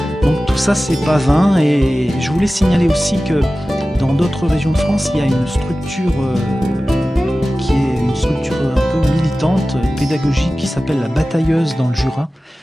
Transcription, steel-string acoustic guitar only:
0, 0, Header, 1, 2, 480
1, 0, Start_track
1, 0, Key_signature, 0, "major"
1, 0, Tempo, 534283
1, 438, Time_signature, 4, 2, 24, 8
1, 10987, End_track
2, 0, Start_track
2, 0, Title_t, "Steel-string acoustic guitar"
2, 0, Program_c, 0, 25
2, 0, Note_on_c, 0, 48, 85
2, 0, Note_on_c, 0, 55, 62
2, 0, Note_on_c, 0, 62, 61
2, 0, Note_on_c, 0, 67, 68
2, 210, Note_off_c, 0, 67, 0
2, 213, Note_on_c, 0, 67, 63
2, 439, Note_off_c, 0, 48, 0
2, 454, Note_on_c, 0, 48, 79
2, 458, Note_off_c, 0, 67, 0
2, 461, Note_on_c, 0, 67, 68
2, 690, Note_off_c, 0, 62, 0
2, 693, Note_on_c, 0, 60, 55
2, 808, Note_off_c, 0, 60, 0
2, 808, Note_on_c, 0, 62, 50
2, 933, Note_off_c, 0, 55, 0
2, 936, Note_on_c, 0, 55, 59
2, 1159, Note_off_c, 0, 62, 0
2, 1170, Note_on_c, 0, 62, 57
2, 1407, Note_off_c, 0, 67, 0
2, 1410, Note_on_c, 0, 67, 62
2, 1636, Note_off_c, 0, 62, 0
2, 1640, Note_on_c, 0, 62, 58
2, 1876, Note_off_c, 0, 55, 0
2, 1880, Note_on_c, 0, 55, 58
2, 2110, Note_off_c, 0, 67, 0
2, 2113, Note_on_c, 0, 67, 65
2, 2352, Note_on_c, 0, 43, 81
2, 2353, Note_off_c, 0, 67, 0
2, 2356, Note_on_c, 0, 67, 67
2, 2362, Note_off_c, 0, 48, 0
2, 2590, Note_off_c, 0, 62, 0
2, 2593, Note_on_c, 0, 59, 54
2, 2821, Note_off_c, 0, 55, 0
2, 2825, Note_on_c, 0, 55, 57
2, 3063, Note_off_c, 0, 59, 0
2, 3073, Note_on_c, 0, 59, 53
2, 3310, Note_off_c, 0, 67, 0
2, 3313, Note_on_c, 0, 67, 63
2, 3544, Note_off_c, 0, 59, 0
2, 3555, Note_on_c, 0, 59, 58
2, 3788, Note_off_c, 0, 55, 0
2, 3792, Note_on_c, 0, 55, 59
2, 4032, Note_off_c, 0, 67, 0
2, 4035, Note_on_c, 0, 67, 68
2, 4262, Note_off_c, 0, 43, 0
2, 4271, Note_on_c, 0, 43, 79
2, 4277, Note_off_c, 0, 67, 0
2, 4281, Note_on_c, 0, 67, 61
2, 4508, Note_off_c, 0, 59, 0
2, 4518, Note_on_c, 0, 59, 57
2, 4744, Note_off_c, 0, 55, 0
2, 4748, Note_on_c, 0, 55, 59
2, 4980, Note_off_c, 0, 59, 0
2, 4990, Note_on_c, 0, 59, 55
2, 5235, Note_off_c, 0, 67, 0
2, 5238, Note_on_c, 0, 67, 63
2, 5463, Note_off_c, 0, 59, 0
2, 5474, Note_on_c, 0, 59, 61
2, 5714, Note_off_c, 0, 55, 0
2, 5718, Note_on_c, 0, 55, 63
2, 5948, Note_on_c, 0, 48, 77
2, 6000, Note_off_c, 0, 43, 0
2, 6001, Note_off_c, 0, 59, 0
2, 6181, Note_off_c, 0, 48, 0
2, 6190, Note_on_c, 0, 48, 84
2, 6193, Note_off_c, 0, 67, 0
2, 6197, Note_on_c, 0, 64, 60
2, 6428, Note_on_c, 0, 62, 54
2, 6667, Note_off_c, 0, 55, 0
2, 6671, Note_on_c, 0, 55, 62
2, 6901, Note_off_c, 0, 62, 0
2, 6912, Note_on_c, 0, 62, 60
2, 7150, Note_off_c, 0, 64, 0
2, 7154, Note_on_c, 0, 64, 65
2, 7383, Note_off_c, 0, 62, 0
2, 7394, Note_on_c, 0, 62, 58
2, 7636, Note_off_c, 0, 55, 0
2, 7639, Note_on_c, 0, 55, 58
2, 7880, Note_off_c, 0, 64, 0
2, 7884, Note_on_c, 0, 64, 66
2, 8110, Note_off_c, 0, 48, 0
2, 8121, Note_on_c, 0, 48, 82
2, 8125, Note_off_c, 0, 64, 0
2, 8129, Note_on_c, 0, 64, 67
2, 8354, Note_off_c, 0, 62, 0
2, 8369, Note_on_c, 0, 62, 57
2, 8598, Note_off_c, 0, 55, 0
2, 8602, Note_on_c, 0, 55, 60
2, 8829, Note_off_c, 0, 62, 0
2, 8832, Note_on_c, 0, 60, 57
2, 8956, Note_off_c, 0, 60, 0
2, 8956, Note_on_c, 0, 62, 50
2, 9073, Note_off_c, 0, 64, 0
2, 9077, Note_on_c, 0, 64, 66
2, 9303, Note_off_c, 0, 62, 0
2, 9314, Note_on_c, 0, 62, 58
2, 9546, Note_off_c, 0, 55, 0
2, 9550, Note_on_c, 0, 55, 58
2, 9780, Note_off_c, 0, 64, 0
2, 9784, Note_on_c, 0, 64, 62
2, 10026, Note_off_c, 0, 48, 0
2, 10037, Note_on_c, 0, 48, 73
2, 10085, Note_off_c, 0, 62, 0
2, 10271, Note_off_c, 0, 55, 0
2, 10274, Note_on_c, 0, 55, 48
2, 10510, Note_on_c, 0, 60, 53
2, 10751, Note_off_c, 0, 64, 0
2, 10755, Note_on_c, 0, 64, 56
2, 10981, Note_off_c, 0, 60, 0
2, 10987, Note_off_c, 0, 48, 0
2, 10987, Note_off_c, 0, 55, 0
2, 10987, Note_off_c, 0, 64, 0
2, 10987, End_track
0, 0, End_of_file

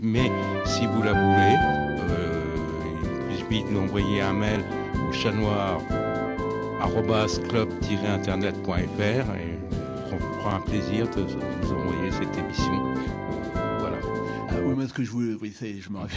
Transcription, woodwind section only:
0, 0, Header, 1, 2, 480
1, 0, Start_track
1, 0, Key_signature, 0, "major"
1, 0, Tempo, 477707
1, 173, Time_signature, 2, 2, 24, 8
1, 14832, End_track
2, 0, Start_track
2, 0, Title_t, "Woodwind section"
2, 0, Program_c, 0, 71
2, 179, Note_on_c, 0, 72, 81
2, 510, Note_off_c, 0, 72, 0
2, 538, Note_on_c, 0, 74, 77
2, 646, Note_off_c, 0, 74, 0
2, 664, Note_on_c, 0, 76, 81
2, 992, Note_off_c, 0, 76, 0
2, 1022, Note_on_c, 0, 77, 88
2, 1136, Note_off_c, 0, 77, 0
2, 1137, Note_on_c, 0, 79, 124
2, 2051, Note_off_c, 0, 79, 0
2, 2090, Note_on_c, 0, 72, 65
2, 2094, Note_on_c, 0, 67, 52
2, 3007, Note_off_c, 0, 72, 0
2, 3009, Note_off_c, 0, 67, 0
2, 3048, Note_on_c, 0, 71, 53
2, 3049, Note_on_c, 0, 65, 56
2, 3966, Note_off_c, 0, 71, 0
2, 4003, Note_on_c, 0, 64, 64
2, 4005, Note_on_c, 0, 72, 61
2, 4007, Note_off_c, 0, 65, 0
2, 5882, Note_off_c, 0, 64, 0
2, 5914, Note_off_c, 0, 72, 0
2, 5926, Note_on_c, 0, 64, 65
2, 5926, Note_on_c, 0, 72, 70
2, 6844, Note_off_c, 0, 64, 0
2, 6882, Note_on_c, 0, 65, 63
2, 7804, Note_off_c, 0, 72, 0
2, 7842, Note_off_c, 0, 65, 0
2, 7846, Note_on_c, 0, 64, 51
2, 7849, Note_on_c, 0, 72, 50
2, 8766, Note_off_c, 0, 72, 0
2, 8805, Note_off_c, 0, 64, 0
2, 8807, Note_on_c, 0, 71, 45
2, 8810, Note_on_c, 0, 67, 51
2, 9525, Note_off_c, 0, 71, 0
2, 9760, Note_on_c, 0, 72, 50
2, 10682, Note_off_c, 0, 72, 0
2, 10687, Note_off_c, 0, 67, 0
2, 10729, Note_on_c, 0, 67, 57
2, 10730, Note_on_c, 0, 71, 50
2, 11647, Note_off_c, 0, 67, 0
2, 11684, Note_on_c, 0, 64, 65
2, 11686, Note_on_c, 0, 72, 66
2, 11687, Note_off_c, 0, 71, 0
2, 13567, Note_off_c, 0, 72, 0
2, 13601, Note_off_c, 0, 64, 0
2, 13611, Note_on_c, 0, 72, 69
2, 13614, Note_on_c, 0, 64, 62
2, 14531, Note_off_c, 0, 64, 0
2, 14571, Note_on_c, 0, 65, 58
2, 14832, Note_off_c, 0, 65, 0
2, 14832, Note_off_c, 0, 72, 0
2, 14832, End_track
0, 0, End_of_file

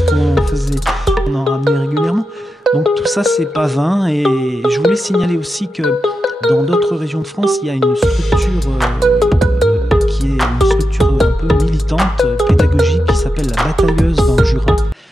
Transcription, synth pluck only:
0, 0, Header, 1, 2, 480
1, 0, Start_track
1, 0, Tempo, 397351
1, 93, Time_signature, 4, 2, 24, 8
1, 18027, End_track
2, 0, Start_track
2, 0, Title_t, "Synth pluck"
2, 0, Program_c, 0, 84
2, 94, Note_on_c, 0, 70, 98
2, 432, Note_off_c, 0, 70, 0
2, 447, Note_on_c, 0, 68, 78
2, 1014, Note_off_c, 0, 68, 0
2, 1295, Note_on_c, 0, 67, 83
2, 1745, Note_off_c, 0, 67, 0
2, 1769, Note_on_c, 0, 68, 80
2, 1990, Note_off_c, 0, 68, 0
2, 2013, Note_on_c, 0, 70, 95
2, 2351, Note_off_c, 0, 70, 0
2, 2376, Note_on_c, 0, 68, 80
2, 3166, Note_off_c, 0, 68, 0
2, 3214, Note_on_c, 0, 71, 91
2, 3433, Note_off_c, 0, 71, 0
2, 3452, Note_on_c, 0, 68, 80
2, 3671, Note_off_c, 0, 68, 0
2, 3688, Note_on_c, 0, 71, 78
2, 3910, Note_off_c, 0, 71, 0
2, 3934, Note_on_c, 0, 70, 99
2, 4272, Note_off_c, 0, 70, 0
2, 4296, Note_on_c, 0, 68, 74
2, 4859, Note_off_c, 0, 68, 0
2, 5135, Note_on_c, 0, 67, 87
2, 5585, Note_off_c, 0, 67, 0
2, 5611, Note_on_c, 0, 68, 76
2, 5831, Note_off_c, 0, 68, 0
2, 5855, Note_on_c, 0, 70, 109
2, 6192, Note_off_c, 0, 70, 0
2, 6212, Note_on_c, 0, 68, 73
2, 7004, Note_off_c, 0, 68, 0
2, 7050, Note_on_c, 0, 71, 87
2, 7271, Note_off_c, 0, 71, 0
2, 7296, Note_on_c, 0, 68, 85
2, 7514, Note_off_c, 0, 68, 0
2, 7538, Note_on_c, 0, 71, 84
2, 7755, Note_off_c, 0, 71, 0
2, 7773, Note_on_c, 0, 70, 99
2, 8111, Note_off_c, 0, 70, 0
2, 8128, Note_on_c, 0, 68, 75
2, 8694, Note_off_c, 0, 68, 0
2, 8977, Note_on_c, 0, 67, 79
2, 9426, Note_off_c, 0, 67, 0
2, 9451, Note_on_c, 0, 68, 81
2, 9671, Note_off_c, 0, 68, 0
2, 9695, Note_on_c, 0, 70, 96
2, 10032, Note_off_c, 0, 70, 0
2, 10057, Note_on_c, 0, 68, 82
2, 10847, Note_off_c, 0, 68, 0
2, 10894, Note_on_c, 0, 71, 92
2, 11113, Note_off_c, 0, 71, 0
2, 11133, Note_on_c, 0, 68, 83
2, 11352, Note_off_c, 0, 68, 0
2, 11369, Note_on_c, 0, 71, 81
2, 11590, Note_off_c, 0, 71, 0
2, 11616, Note_on_c, 0, 70, 103
2, 11953, Note_off_c, 0, 70, 0
2, 11975, Note_on_c, 0, 68, 73
2, 12538, Note_off_c, 0, 68, 0
2, 12813, Note_on_c, 0, 67, 92
2, 13264, Note_off_c, 0, 67, 0
2, 13291, Note_on_c, 0, 68, 80
2, 13511, Note_off_c, 0, 68, 0
2, 13534, Note_on_c, 0, 70, 113
2, 13872, Note_off_c, 0, 70, 0
2, 13890, Note_on_c, 0, 68, 78
2, 14683, Note_off_c, 0, 68, 0
2, 14730, Note_on_c, 0, 71, 90
2, 14951, Note_off_c, 0, 71, 0
2, 14974, Note_on_c, 0, 68, 85
2, 15193, Note_off_c, 0, 68, 0
2, 15215, Note_on_c, 0, 71, 86
2, 15433, Note_off_c, 0, 71, 0
2, 15450, Note_on_c, 0, 70, 100
2, 15790, Note_off_c, 0, 70, 0
2, 15804, Note_on_c, 0, 68, 77
2, 16372, Note_off_c, 0, 68, 0
2, 16654, Note_on_c, 0, 67, 82
2, 17105, Note_off_c, 0, 67, 0
2, 17128, Note_on_c, 0, 68, 82
2, 17350, Note_off_c, 0, 68, 0
2, 17372, Note_on_c, 0, 70, 96
2, 17711, Note_off_c, 0, 70, 0
2, 17735, Note_on_c, 0, 68, 85
2, 18027, Note_off_c, 0, 68, 0
2, 18027, End_track
0, 0, End_of_file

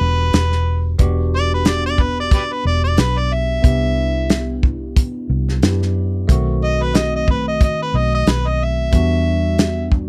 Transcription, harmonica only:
0, 0, Header, 1, 2, 480
1, 0, Start_track
1, 0, Key_signature, 1, "minor"
1, 0, Tempo, 661521
1, 723, Time_signature, 4, 2, 24, 8
1, 7317, End_track
2, 0, Start_track
2, 0, Title_t, "Harmonica"
2, 0, Program_c, 0, 22
2, 0, Note_on_c, 0, 71, 107
2, 707, Note_off_c, 0, 71, 0
2, 984, Note_on_c, 0, 74, 99
2, 1095, Note_off_c, 0, 74, 0
2, 1117, Note_on_c, 0, 71, 77
2, 1224, Note_on_c, 0, 74, 88
2, 1235, Note_off_c, 0, 71, 0
2, 1335, Note_off_c, 0, 74, 0
2, 1351, Note_on_c, 0, 74, 85
2, 1465, Note_on_c, 0, 71, 77
2, 1475, Note_off_c, 0, 74, 0
2, 1575, Note_off_c, 0, 71, 0
2, 1596, Note_on_c, 0, 74, 81
2, 1688, Note_off_c, 0, 74, 0
2, 1701, Note_on_c, 0, 67, 51
2, 1701, Note_on_c, 0, 71, 51
2, 1701, Note_on_c, 0, 74, 73
2, 1750, Note_off_c, 0, 67, 0
2, 1765, Note_off_c, 0, 71, 0
2, 1832, Note_on_c, 0, 71, 75
2, 1843, Note_off_c, 0, 74, 0
2, 1926, Note_off_c, 0, 71, 0
2, 1936, Note_on_c, 0, 74, 89
2, 2051, Note_off_c, 0, 74, 0
2, 2061, Note_on_c, 0, 74, 80
2, 2181, Note_on_c, 0, 71, 88
2, 2191, Note_off_c, 0, 74, 0
2, 2306, Note_on_c, 0, 74, 77
2, 2317, Note_off_c, 0, 71, 0
2, 2417, Note_on_c, 0, 76, 86
2, 2428, Note_off_c, 0, 74, 0
2, 3342, Note_off_c, 0, 76, 0
2, 4821, Note_on_c, 0, 75, 101
2, 4952, Note_on_c, 0, 71, 85
2, 4963, Note_off_c, 0, 75, 0
2, 5057, Note_on_c, 0, 75, 88
2, 5068, Note_off_c, 0, 71, 0
2, 5171, Note_off_c, 0, 75, 0
2, 5195, Note_on_c, 0, 75, 78
2, 5288, Note_off_c, 0, 75, 0
2, 5302, Note_on_c, 0, 71, 73
2, 5414, Note_off_c, 0, 71, 0
2, 5431, Note_on_c, 0, 75, 77
2, 5525, Note_off_c, 0, 75, 0
2, 5542, Note_on_c, 0, 75, 77
2, 5654, Note_off_c, 0, 75, 0
2, 5676, Note_on_c, 0, 71, 75
2, 5782, Note_on_c, 0, 75, 79
2, 5793, Note_off_c, 0, 71, 0
2, 5894, Note_off_c, 0, 75, 0
2, 5912, Note_on_c, 0, 75, 92
2, 6023, Note_on_c, 0, 71, 82
2, 6034, Note_off_c, 0, 75, 0
2, 6150, Note_on_c, 0, 75, 79
2, 6160, Note_off_c, 0, 71, 0
2, 6266, Note_on_c, 0, 76, 79
2, 6277, Note_off_c, 0, 75, 0
2, 7186, Note_off_c, 0, 76, 0
2, 7317, End_track
0, 0, End_of_file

